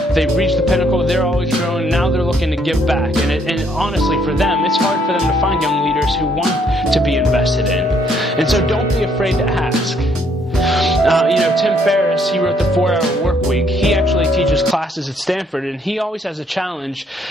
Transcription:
Already playing: D5
0.09 D2, kick, closed hi-hat
0.26 A#1 D3 C#4 E4 F#4 A4 C#5, closed hi-hat
0.53 C5
0.66 A1 A2 A3 B3 G4 C5, kick, closed hi-hat
0.74 C4
1.09 closed hi-hat
1.33 kick
1.51 snare, clap, closed hi-hat
1.90 C2 A2 A3 C4 G4 C5, kick, closed hi-hat
2.32 D2, kick, closed hi-hat
2.58 D3
2.72 D2 D3 A3 E4 F#4 B4, kick, closed hi-hat
2.81 C5
2.98 E2
3.14 D2, snare, clap, closed hi-hat
3.40 closed hi-hat
3.57 G#1, open hi-hat
3.96 G1 B2 E3 G3 A3 D4 E4 A4 B4, kick, closed hi-hat
4.01 B5
4.37 kick, closed hi-hat
4.41 A5
4.79 snare, clap, closed hi-hat
5.19 B1, closed hi-hat
5.23 G5
5.46 B5
5.61 A5, closed hi-hat
5.87 F#1
6.02 F#1 G5, kick, closed hi-hat
6.43 F#5, snare, clap, closed hi-hat
6.67 G1, kick
6.83 C2 G3 D4 E4 A4 C#5 E5, closed hi-hat
7.10 D#5
7.25 B1 B2 D#3 F#3 A3 B3 F#4 G4 A4 D#5, kick, closed hi-hat
7.66 closed hi-hat
7.90 kick
8.08 snare, clap, closed hi-hat
8.48 D#2 B2 B3 G4 A4 B4, kick, closed hi-hat
8.90 kick, closed hi-hat
9.16 A1
9.30 A1 B2 B3 G4 A4 F#5, kick, closed hi-hat
9.72 snare, clap, closed hi-hat
9.98 C#2
10.15 F2, closed hi-hat
10.53 E2 D3 E3 G3 B3 F#4 G4 D5 F#5, kick, closed hi-hat
10.94 E5, kick, closed hi-hat
11.36 snare, clap, closed hi-hat
11.78 D5, closed hi-hat
12.19 closed hi-hat
12.45 G2
12.59 G2 C#5, kick, closed hi-hat
12.86 B4
13.00 snare, clap, closed hi-hat
13.25 D2, kick
13.41 D2 E3 B3 F#4 G4 D5, closed hi-hat
13.78 C#3 D5
13.82 C#2 C#3 E3 B3 E4 G4 C#5 D#5, kick, closed hi-hat
14.24 C#5, closed hi-hat
14.48 kick
14.66 snare, closed hi-hat

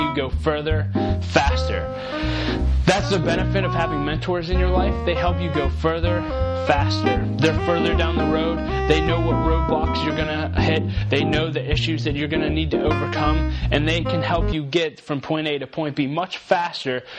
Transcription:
Already playing: E2 E4
0.32 D#2
0.70 G2
0.95 G#3 C4 D#4 F4 G4
1.08 F2
1.46 D#2 C4
1.84 G1
2.12 D#4
2.23 A#1
2.48 F#3 A#3 C4 D#4 F#4
2.60 C2
2.86 muted upright bass stroke
2.98 A#1
3.03 D#4
3.23 A3 B3 C#4 D#4 F#4
3.37 B1
3.63 F#4
3.75 G#1
4.12 A#1
4.38 muted upright bass stroke
4.51 C2 C#4
4.76 G#3 A#3 C4 C#4 F4
4.88 D#2
5.15 C4
5.27 F2
5.31 C#4
5.55 F4
5.64 D#2
6.03 G2 D#4
6.15 D#2
6.28 C#2 C4
6.40 F2
6.67 C#4
6.77 G2 D#4
7.04 G#3 A#3 C4 D#4 G4
7.16 G#2
7.42 D#4
7.54 F2
7.58 G4
7.79 G#3 A#3 C4 D#4 G4
7.93 D#2 F4
8.16 G#3 A#3 C4 D#4 G4
8.30 C#2
8.57 D#4
8.68 C2 G4
9.06 A#1 F4
9.30 G3 A#3 C4 E4 G4
9.45 C2
9.68 G3 A#3 C4 E4 A#4, muted upright bass stroke
9.82 E2 E4
10.10 D#4
10.19 F2
10.57 G2 F3 G#3 C4 D#4 G4
10.96 G#2
11.20 F3 G#3 C4 D#4 G4
11.34 C3
11.72 A#2
12.09 F2
12.34 G3 A#3 C#4 D#4 F4, muted upright bass stroke
12.48 D#2
12.72 G3 A#3 C#4 D#4 F4, muted upright bass stroke
12.87 G2 F4
13.15 D#4
13.25 C2
13.62 A#1
13.99 G#1
14.05 C4
14.29 D#3
14.37 G1 G#3

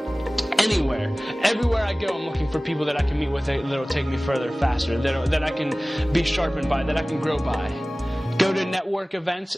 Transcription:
Already playing: G#3 C4 D#4 F4 G4 A#4 B4 C5 C#5 D#5 G5 A#5 C6
0.07 A#1
0.26 C4 G4 G#4, cross-stick, closed hi-hat
0.71 G#1 A#3 C4 G4, kick, closed hi-hat
0.98 G#2
1.17 A#4, closed hi-hat
1.63 D#2, kick, closed hi-hat
2.08 C4 G4 A#4, cross-stick, closed hi-hat
2.35 kick
2.53 G4, closed hi-hat
2.99 C#2 C#3 C#4 D#5 D#6, kick, closed hi-hat
3.44 E3, closed hi-hat
3.89 D#2 G#3, cross-stick, closed hi-hat
4.34 C#4 D#4 E4 A#4, closed hi-hat
4.62 D#2, kick
4.81 C#4 G5, closed hi-hat
5.07 D#4
5.26 kick, closed hi-hat
5.51 D#4 C5
5.72 E3 G#3 D#4, cross-stick, closed hi-hat
5.98 kick
6.17 G#1 G#3, closed hi-hat
6.42 F3 C#5
6.62 A#1 A#2 G#3 C4 C#4 D#4 A#4 D#5 G#5 C#6, closed hi-hat
6.87 C#4 A#4
7.08 D#3, closed hi-hat
7.23 closed hi-hat
7.34 C2
7.39 closed hi-hat
7.52 G#3 C4 G#4, cross-stick, closed hi-hat
7.69 closed hi-hat
7.84 closed hi-hat
7.99 A#1, closed hi-hat
8.26 A#2
8.45 C#4 G5, closed hi-hat

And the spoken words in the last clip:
Anywhere. Everywhere I go, I'm looking for people that I can meet with that will take me further faster, that, that I can be sharpened by, that I can grow by. Go to network events.